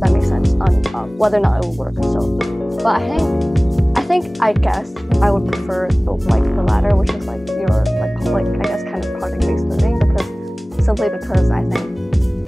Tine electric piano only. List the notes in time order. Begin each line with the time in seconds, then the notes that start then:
0.02 F#3 A#3 C#4
0.06 F4 G4
0.15 G#4
1.97 F#3 A#3 C#4
2.02 F4 G#4
2.39 F4 A#4
2.61 G#4 C#5
2.78 A#4 D#5
3.01 A#4 F5
3.13 F3 A#3 C#4
3.18 F#3 F4 G#4
5.09 F3 A#3 C#4
5.13 F#3 F4 G#4
6.26 F#3 A#3 C#4
6.31 F4 G#4
8.20 F#3 A#3 C#4
8.25 F4 A#4
9.36 F#3 A#3 C#4
9.42 F4 G#4
11.31 F3 A#3 C#4
11.36 F#3 F4 G#4